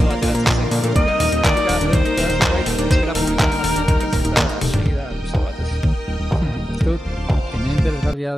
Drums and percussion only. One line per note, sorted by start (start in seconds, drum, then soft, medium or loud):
0.11 closed hi-hat soft
0.22 kick medium
0.22 open hi-hat loud
0.35 closed hi-hat soft
0.47 kick loud
0.47 clap loud
0.47 closed hi-hat medium
0.71 open hi-hat loud
0.84 closed hi-hat medium
0.96 kick loud
0.96 closed hi-hat medium
1.20 open hi-hat loud
1.32 closed hi-hat medium
1.44 kick loud
1.44 clap loud
1.44 closed hi-hat medium
1.57 closed hi-hat soft
1.69 open hi-hat loud
1.81 closed hi-hat medium
1.93 kick loud
1.93 closed hi-hat medium
2.06 closed hi-hat soft
2.18 open hi-hat loud
2.30 closed hi-hat medium
2.42 kick loud
2.42 clap loud
2.42 closed hi-hat medium
2.66 open hi-hat loud
2.79 closed hi-hat medium
2.91 kick loud
2.91 closed hi-hat medium
3.15 open hi-hat loud
3.27 closed hi-hat medium
3.39 kick loud
3.39 clap loud
3.39 closed hi-hat medium
3.52 open hi-hat medium
3.64 open hi-hat loud
3.76 closed hi-hat medium
3.88 kick loud
3.88 closed hi-hat medium
4.01 closed hi-hat soft
4.13 kick medium
4.13 open hi-hat loud
4.25 closed hi-hat medium
4.37 kick loud
4.37 clap loud
4.37 closed hi-hat medium
4.49 closed hi-hat soft
4.61 open hi-hat loud
4.61 high tom medium
4.74 closed hi-hat medium
4.74 mid tom medium
4.86 kick loud
5.35 kick loud
5.35 clap medium
5.83 kick loud
6.32 kick loud
6.32 clap loud
6.81 kick loud
7.30 kick loud
7.30 clap loud
7.78 kick loud
8.03 kick medium